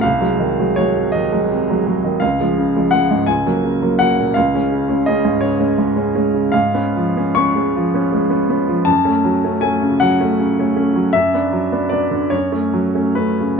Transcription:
<<
  \new Staff \with { instrumentName = "Grand piano" } { \time 6/8 \key des \major \tempo 4. = 53 f''4 des''8 ees''4. | f''4 ges''8 aes''4 ges''8 | f''4 ees''8 des''8 r4 | \key fis \minor eis''4 cis'''2 |
a''4 gis''8 fis''4. | e''4 d''8 cis''4 b'8 | }
  \new Staff \with { instrumentName = "Grand piano" } { \clef bass \time 6/8 \key des \major c,16 <ges aes>16 ees16 <ges aes>16 <ges aes>16 c16 ees16 <ges aes>16 c16 <ges aes>16 <ges aes>16 ees16 | des,16 <f aes>16 des16 <f aes>16 <f aes>16 aes,16 des,16 <ges bes>16 des16 <ges bes>16 <ges bes>16 bes,16 | des,16 <aes des'>16 des16 <aes des'>16 <aes des'>16 aes,16 des16 <aes des'>16 aes,16 <aes des'>16 <aes des'>16 des16 | \key fis \minor gis,16 <b cis'>16 eis16 <b cis'>16 <b cis'>16 gis16 eis16 <b cis'>16 gis16 <b cis'>16 <b cis'>16 eis16 |
fis,16 <a cis'>16 fis16 <a cis'>16 <a cis'>16 cis16 fis16 <a cis'>16 cis16 <a cis'>16 <a cis'>16 fis16 | fis,16 <b d'>16 fis16 <b d'>16 <b d'>16 d16 fis,16 <a cis'>16 fis16 <a cis'>16 <a cis'>16 cis16 | }
>>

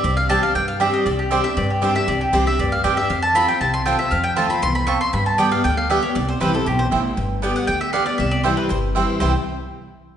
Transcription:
<<
  \new Staff \with { instrumentName = "Mandolin" } { \time 4/4 \key c \major \tempo 4 = 236 d''8 f''8 a''8 f''8 g''8 f''8 e''8 ees''8 | d''8 g'8 c''8 e''8 d''8 g'8 c''8 e''8 | d''8 g'8 c''8 e''8 d''8 f''8 g''8 e''8 | f''8 a''8 b''8 g''8 a''8 c'''8 g''8 e''8 |
f''8 g''8 a''8 b''8 c'''8 b''8 des'''8 c'''8 | b''8 a''8 g''8 f''8 g''8 f''8 e''8 des''8 | d''8 c''8 b'8 a'8 g'8 c''8 r4 | r4. fis''8 g''8 e''8 f''8 d''8 |
e''8 d''8 c''8 b'8 c''8 r4. | c''8 r2. r8 | }
  \new Staff \with { instrumentName = "Mandolin" } { \time 4/4 \key c \major r4 <c' g' d'' g''>8 r4. <c' g' d'' g''>8 r8 | r4 <c' g' d'' g''>8 r4. <c' g' d'' g''>8 r8 | r4 <c' g' d'' g''>8 r4. <c' g' d'' g''>8 r8 | r4 <c' f' c'' a''>8 r4. <c' f' c'' a''>8 r8 |
r4 <c' f' c'' a''>8 r4. <c' f' c'' a''>8 r8 | r4 <b g' d'' g''>8 r4. <b g' d'' g''>8 r8 | r4 <c' e' c'' g''>8 r4. <c' e' c'' g''>8 r8 | r4 <b g' d'' g''>8 r4. <b g' d'' g''>8 r8 |
r4 <c' e' c'' g''>8 r4. <c' e' c'' g''>8 r8 | <c' e' c'' g''>8 r2. r8 | }
  \new Staff \with { instrumentName = "Steel-string acoustic guitar" } { \time 4/4 \key c \major << { r4 <g c' d' g'>8 <d' g'>8 r4 <g c' d' g'>4 | r4 <g c' d' g'>8 <d' g'>8 r4 <g c' d' g'>8 <d' g'>8 | r4 <g c' d' g'>8 <d' g'>8 r4 <g c' d' g'>8 <d' g'>8 | r4 <f a c' f'>8 <c' f'>8 r4 <f a c' f'>8 <c' f'>8 |
r4 <f a c' f'>8 <c' f'>8 r2 | r4 <d g b g'>8 <b g'>8 r4 <d g b g'>8 <b g'>8 | r4 <e g c' e'>8 <c' e'>8 r2 | r4 <d g b g'>4 r4 <d g b g'>8 <b g'>8 |
r4 <e g c' e'>4 r4 <e g c' e'>4 | <c e g c' e'>8 r2. r8 | } \\ { c2 g,2 | c2 g,2 | c2 g,2 | f,2 c2 |
f,2 e,4 f,4 | g,2 d2 | c2 b,4 a,4 | g,2 d2 |
c2 g,2 | r1 | } >> }
  \new Staff \with { instrumentName = "Upright bass" } { \clef bass \time 4/4 \key c \major c,2 g,2 | c,2 g,2 | c,4 c,4 d,4 e,4 | f,2 c,2 |
f,2 c,2 | g,2 d,2 | c,4 c,4 b,,4 a,,4 | g,,2 d,2 |
c,2 g,,2 | c,8 r2. r8 | }
>>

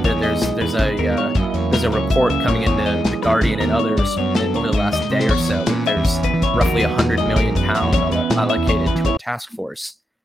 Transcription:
<<
  \new Staff \with { instrumentName = "Clean electric guitar" } { \time 7/8 \key e \lydian \tempo 4 = 160 cis''8 dis''4 b'4 ais'8 cis''8 | dis''8 cis''8 ais'8 cis''8 e''8 e''8 cis''8 | cis''8 dis''4 b'4 ais'8 cis''8 | d''8 cis''8 a'8 cis''8 dis''8 dis''8 bis'8 |
cis''8 b'4 e''8 cis''8 b'8 cis''8 | ais'8 b'4 dis''8 ais'8 b'8 cis''8 | cis''8 b'4 e''8 cis''8 b'8 cis''8 | }
  \new Staff \with { instrumentName = "Clean electric guitar" } { \time 7/8 \key e \lydian << { <e gis dis' gis'>8 gis4 dis'8 gis4 dis'8 | <fis ais cis' e'>8 ais4 cis'8 ais4 cis'8 | <e gis dis' gis'>8 gis4 dis'8 gis4 dis'8 | r8 b4 d'8 r8 dis'4 |
r4 cis'8 e'8 cis'4 e'8 | <fis dis' fis'>4 dis'8 gis'8 dis'4 fis'8 | <e b cis' e'>4 cis'8 e'8 cis'4 e'8 | } \\ { e,4 e4. b,4 | fis,4 fis4. cis4 | e,4 e4. b,4 | g,4 d4 gis,4 bis8 |
e,4. e4 e,4 | e,4. fis4 e,4 | e,4. e4 e,4 | } >> }
  \new Staff \with { instrumentName = "Picked electric bass" } { \clef bass \time 7/8 \key e \lydian e,16 e,8. b,,16 r16 e,16 r16 cis16 r16 dis,8 r8 | fis,16 r16 e,4 cis,8 r8 cis,16 r16 ais,8 | e,16 e,8. b,,16 r16 e,16 r16 cis16 r16 dis,8 r8 | g,16 r16 fis,4 d,16 r16 gis,8 dis,16 r16 bis,8 |
e,16 e,16 e,16 r16 ais,8 r16 e,16 e,8. e16 r16 b,,16 | e,16 dis,16 dis,16 r16 e,8. ais,,16 ais,,8 fis,8 r16 e,16 | e,16 e,16 e,16 r16 ais,8 r16 e,16 e,8. e16 r8 | }
  \new DrumStaff \with { instrumentName = "Drums" } \drummode { \time 7/8 <hh bd>8 hh8 <hh sn>8 hh8 <hh bd>8 hh8 hh8 | <hh bd>8 hh8 <hh sn>8 hh8 <hh bd>8 hh8 <hh bd>8 | <hh bd>8 hh8 <hh sn>8 hh8 <hh bd sn>8 <hh sn>8 hh8 | <hh bd>8 hh8 <hh sn>8 hh8 <hh bd>8 hh16 sn8 sn16 |
<cymc bd>8 <hh sn>8 <hh sn>8 <hh sn>8 <hh bd>8 <hh bd>8 <hh bd sn>8 | <hh bd>8 hh8 <hh sn>8 <hh sn>8 <hh bd>8 <hh bd>8 <hh sn>8 | <hh bd>8 hh8 <hh sn>8 hh8 <hh bd>8 <hh bd>8 <hh bd sn>8 | }
>>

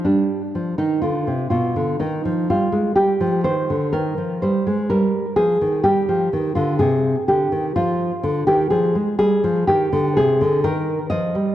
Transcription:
\new Staff \with { instrumentName = "Nylon-string guitar" } { \clef bass \time 4/4 \key ees \major \tempo 4 = 62 << { d'8. ees'16 f'8 f'8 ees'8 f'8 g'8 c''8 | bes'8 c''8 bes'8 aes'8 g'8. f'16 aes'8 g'8 | f'8. g'16 aes'8 aes'8 g'8 aes'8 bes'8 ees''8 | } \\ { g8 f16 ees16 d16 c16 b,16 d16 ees16 f16 g16 aes16 g16 f16 ees16 d16 | ees16 f16 g16 aes16 g8 f16 ees16 g16 f16 ees16 d16 c8 d16 ees16 | f8 d16 ees16 f16 aes16 g16 f16 ees16 d16 c16 d16 ees8 f16 g16 | } >> }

